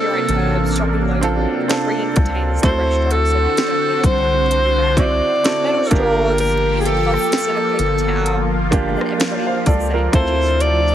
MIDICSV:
0, 0, Header, 1, 6, 480
1, 0, Start_track
1, 0, Key_signature, -1, "minor"
1, 0, Tempo, 937500
1, 1347, Time_signature, 4, 2, 24, 8
1, 5601, End_track
2, 0, Start_track
2, 0, Title_t, "Alto saxophone"
2, 0, Program_c, 0, 65
2, 0, Note_on_c, 0, 69, 92
2, 612, Note_off_c, 0, 69, 0
2, 1356, Note_on_c, 0, 72, 95
2, 1596, Note_on_c, 0, 69, 98
2, 1604, Note_off_c, 0, 72, 0
2, 2076, Note_on_c, 0, 72, 112
2, 2084, Note_off_c, 0, 69, 0
2, 2556, Note_on_c, 0, 74, 113
2, 2564, Note_off_c, 0, 72, 0
2, 3008, Note_on_c, 0, 69, 67
2, 3016, Note_off_c, 0, 74, 0
2, 3038, Note_on_c, 0, 70, 96
2, 3046, Note_off_c, 0, 69, 0
2, 3273, Note_off_c, 0, 70, 0
2, 3278, Note_on_c, 0, 70, 94
2, 3487, Note_on_c, 0, 68, 60
2, 3494, Note_off_c, 0, 70, 0
2, 3515, Note_on_c, 0, 69, 97
2, 3523, Note_off_c, 0, 68, 0
2, 4471, Note_off_c, 0, 69, 0
2, 5197, Note_on_c, 0, 72, 91
2, 5435, Note_on_c, 0, 74, 110
2, 5443, Note_off_c, 0, 72, 0
2, 5601, Note_off_c, 0, 74, 0
2, 5601, End_track
3, 0, Start_track
3, 0, Title_t, "Grand piano"
3, 0, Program_c, 1, 0
3, 0, Control_c, 1, 64, 127
3, 0, Note_on_c, 1, 60, 78
3, 0, Note_on_c, 1, 62, 69
3, 0, Note_on_c, 1, 65, 70
3, 0, Note_on_c, 1, 72, 86
3, 54, Note_off_c, 1, 60, 0
3, 56, Note_off_c, 1, 62, 0
3, 59, Note_off_c, 1, 65, 0
3, 61, Note_off_c, 1, 72, 0
3, 621, Note_on_c, 1, 60, 80
3, 627, Note_on_c, 1, 62, 79
3, 632, Note_on_c, 1, 65, 74
3, 636, Note_on_c, 1, 69, 96
3, 791, Note_off_c, 1, 60, 0
3, 794, Note_off_c, 1, 62, 0
3, 796, Note_off_c, 1, 65, 0
3, 799, Note_off_c, 1, 69, 0
3, 861, Note_on_c, 1, 60, 89
3, 867, Note_on_c, 1, 62, 84
3, 872, Note_on_c, 1, 65, 76
3, 876, Note_on_c, 1, 69, 102
3, 1181, Note_off_c, 1, 60, 0
3, 1183, Note_off_c, 1, 62, 0
3, 1186, Note_off_c, 1, 65, 0
3, 1188, Note_off_c, 1, 69, 0
3, 1343, Note_on_c, 1, 60, 76
3, 1348, Note_on_c, 1, 64, 70
3, 1353, Note_on_c, 1, 66, 68
3, 1354, Control_c, 1, 64, 0
3, 1357, Note_on_c, 1, 69, 88
3, 1458, Control_c, 1, 64, 127
3, 1974, Note_off_c, 1, 60, 0
3, 1977, Note_off_c, 1, 64, 0
3, 1979, Note_off_c, 1, 66, 0
3, 1981, Note_off_c, 1, 69, 0
3, 2542, Note_on_c, 1, 60, 71
3, 2547, Note_on_c, 1, 64, 66
3, 2552, Note_on_c, 1, 66, 64
3, 2557, Note_on_c, 1, 72, 75
3, 2711, Note_off_c, 1, 60, 0
3, 2714, Note_off_c, 1, 64, 0
3, 2716, Note_off_c, 1, 66, 0
3, 2719, Note_off_c, 1, 72, 0
3, 2783, Note_on_c, 1, 60, 71
3, 2787, Note_on_c, 1, 64, 66
3, 2793, Note_on_c, 1, 66, 69
3, 2798, Note_on_c, 1, 69, 82
3, 3021, Note_on_c, 1, 58, 82
3, 3025, Note_off_c, 1, 60, 0
3, 3026, Note_on_c, 1, 62, 72
3, 3027, Note_off_c, 1, 64, 0
3, 3030, Note_off_c, 1, 66, 0
3, 3031, Note_on_c, 1, 65, 70
3, 3032, Note_off_c, 1, 69, 0
3, 3034, Control_c, 1, 64, 0
3, 3037, Note_on_c, 1, 67, 86
3, 3123, Control_c, 1, 64, 127
3, 3800, Note_off_c, 1, 58, 0
3, 3802, Note_off_c, 1, 62, 0
3, 3805, Note_off_c, 1, 65, 0
3, 3807, Note_off_c, 1, 67, 0
3, 4460, Note_on_c, 1, 58, 82
3, 4465, Note_on_c, 1, 62, 77
3, 4470, Note_on_c, 1, 65, 76
3, 4475, Note_on_c, 1, 67, 88
3, 4630, Note_off_c, 1, 58, 0
3, 4633, Note_off_c, 1, 62, 0
3, 4635, Note_off_c, 1, 65, 0
3, 4638, Note_off_c, 1, 67, 0
3, 4847, Note_on_c, 1, 77, 64
3, 4850, Note_on_c, 1, 72, 54
3, 4943, Note_off_c, 1, 77, 0
3, 4944, Note_off_c, 1, 72, 0
3, 4949, Note_on_c, 1, 74, 75
3, 4952, Note_on_c, 1, 69, 61
3, 5080, Note_off_c, 1, 74, 0
3, 5082, Note_off_c, 1, 69, 0
3, 5089, Note_on_c, 1, 70, 66
3, 5092, Note_on_c, 1, 65, 59
3, 5182, Note_on_c, 1, 60, 73
3, 5185, Note_off_c, 1, 65, 0
3, 5187, Note_on_c, 1, 64, 67
3, 5192, Note_on_c, 1, 65, 68
3, 5194, Control_c, 1, 64, 0
3, 5198, Note_on_c, 1, 69, 84
3, 5273, Control_c, 1, 64, 127
3, 5316, Note_off_c, 1, 70, 0
3, 5601, Note_off_c, 1, 60, 0
3, 5601, Note_off_c, 1, 64, 0
3, 5601, Note_off_c, 1, 65, 0
3, 5601, Note_off_c, 1, 69, 0
3, 5601, End_track
4, 0, Start_track
4, 0, Title_t, "Analog synth pad"
4, 0, Program_c, 2, 89
4, 0, Note_on_c, 2, 48, 87
4, 0, Note_on_c, 2, 58, 79
4, 0, Note_on_c, 2, 62, 95
4, 1327, Note_off_c, 2, 48, 0
4, 1327, Note_off_c, 2, 62, 0
4, 1329, Note_off_c, 2, 58, 0
4, 1348, Note_on_c, 2, 60, 81
4, 1348, Note_on_c, 2, 66, 89
4, 1349, Note_on_c, 2, 50, 84
4, 3011, Note_off_c, 2, 50, 0
4, 3011, Note_off_c, 2, 60, 0
4, 3011, Note_off_c, 2, 66, 0
4, 3030, Note_on_c, 2, 53, 83
4, 3030, Note_on_c, 2, 58, 78
4, 3031, Note_on_c, 2, 67, 85
4, 3980, Note_off_c, 2, 67, 0
4, 3989, Note_on_c, 2, 65, 95
4, 5168, Note_off_c, 2, 58, 0
4, 5176, Note_off_c, 2, 65, 0
4, 5187, Note_on_c, 2, 48, 87
4, 5187, Note_on_c, 2, 62, 95
4, 5601, Note_off_c, 2, 48, 0
4, 5601, Note_off_c, 2, 53, 0
4, 5601, Note_off_c, 2, 62, 0
4, 5601, End_track
5, 0, Start_track
5, 0, Title_t, "Analog synth bass"
5, 0, Program_c, 3, 38
5, 149, Note_on_c, 3, 33, 98
5, 747, Note_off_c, 3, 33, 0
5, 1109, Note_on_c, 3, 37, 89
5, 1323, Note_off_c, 3, 37, 0
5, 1348, Note_on_c, 3, 38, 104
5, 1776, Note_off_c, 3, 38, 0
5, 2067, Note_on_c, 3, 36, 84
5, 2666, Note_off_c, 3, 36, 0
5, 3028, Note_on_c, 3, 31, 102
5, 3670, Note_off_c, 3, 31, 0
5, 3991, Note_on_c, 3, 31, 92
5, 4588, Note_off_c, 3, 31, 0
5, 4950, Note_on_c, 3, 37, 95
5, 5163, Note_off_c, 3, 37, 0
5, 5189, Note_on_c, 3, 38, 103
5, 5601, Note_off_c, 3, 38, 0
5, 5601, End_track
6, 0, Start_track
6, 0, Title_t, "Drums"
6, 146, Note_on_c, 9, 42, 72
6, 197, Note_off_c, 9, 42, 0
6, 387, Note_on_c, 9, 42, 71
6, 438, Note_off_c, 9, 42, 0
6, 628, Note_on_c, 9, 42, 70
6, 679, Note_off_c, 9, 42, 0
6, 868, Note_on_c, 9, 42, 68
6, 873, Note_on_c, 9, 38, 114
6, 919, Note_off_c, 9, 42, 0
6, 924, Note_off_c, 9, 38, 0
6, 1105, Note_on_c, 9, 42, 77
6, 1108, Note_on_c, 9, 36, 95
6, 1156, Note_off_c, 9, 42, 0
6, 1159, Note_off_c, 9, 36, 0
6, 1347, Note_on_c, 9, 36, 106
6, 1347, Note_on_c, 9, 42, 78
6, 1398, Note_off_c, 9, 36, 0
6, 1398, Note_off_c, 9, 42, 0
6, 1590, Note_on_c, 9, 42, 63
6, 1641, Note_off_c, 9, 42, 0
6, 1829, Note_on_c, 9, 42, 73
6, 1834, Note_on_c, 9, 38, 119
6, 1880, Note_off_c, 9, 42, 0
6, 1885, Note_off_c, 9, 38, 0
6, 2066, Note_on_c, 9, 36, 96
6, 2068, Note_on_c, 9, 42, 70
6, 2117, Note_off_c, 9, 36, 0
6, 2119, Note_off_c, 9, 42, 0
6, 2309, Note_on_c, 9, 42, 68
6, 2360, Note_off_c, 9, 42, 0
6, 2544, Note_on_c, 9, 36, 98
6, 2547, Note_on_c, 9, 42, 71
6, 2595, Note_off_c, 9, 36, 0
6, 2598, Note_off_c, 9, 42, 0
6, 2787, Note_on_c, 9, 42, 70
6, 2793, Note_on_c, 9, 38, 112
6, 2839, Note_off_c, 9, 42, 0
6, 2844, Note_off_c, 9, 38, 0
6, 3025, Note_on_c, 9, 42, 75
6, 3027, Note_on_c, 9, 36, 105
6, 3076, Note_off_c, 9, 42, 0
6, 3078, Note_off_c, 9, 36, 0
6, 3268, Note_on_c, 9, 42, 78
6, 3319, Note_off_c, 9, 42, 0
6, 3510, Note_on_c, 9, 42, 62
6, 3561, Note_off_c, 9, 42, 0
6, 3654, Note_on_c, 9, 37, 63
6, 3706, Note_off_c, 9, 37, 0
6, 3748, Note_on_c, 9, 42, 72
6, 3753, Note_on_c, 9, 38, 119
6, 3800, Note_off_c, 9, 42, 0
6, 3804, Note_off_c, 9, 38, 0
6, 3988, Note_on_c, 9, 42, 74
6, 4039, Note_off_c, 9, 42, 0
6, 4228, Note_on_c, 9, 42, 71
6, 4279, Note_off_c, 9, 42, 0
6, 4464, Note_on_c, 9, 36, 102
6, 4468, Note_on_c, 9, 42, 72
6, 4515, Note_off_c, 9, 36, 0
6, 4519, Note_off_c, 9, 42, 0
6, 4614, Note_on_c, 9, 37, 81
6, 4665, Note_off_c, 9, 37, 0
6, 4709, Note_on_c, 9, 42, 68
6, 4714, Note_on_c, 9, 38, 109
6, 4760, Note_off_c, 9, 42, 0
6, 4766, Note_off_c, 9, 38, 0
6, 4947, Note_on_c, 9, 42, 74
6, 4948, Note_on_c, 9, 36, 85
6, 4998, Note_off_c, 9, 42, 0
6, 5000, Note_off_c, 9, 36, 0
6, 5187, Note_on_c, 9, 36, 115
6, 5188, Note_on_c, 9, 42, 80
6, 5238, Note_off_c, 9, 36, 0
6, 5239, Note_off_c, 9, 42, 0
6, 5429, Note_on_c, 9, 42, 61
6, 5481, Note_off_c, 9, 42, 0
6, 5601, End_track
0, 0, End_of_file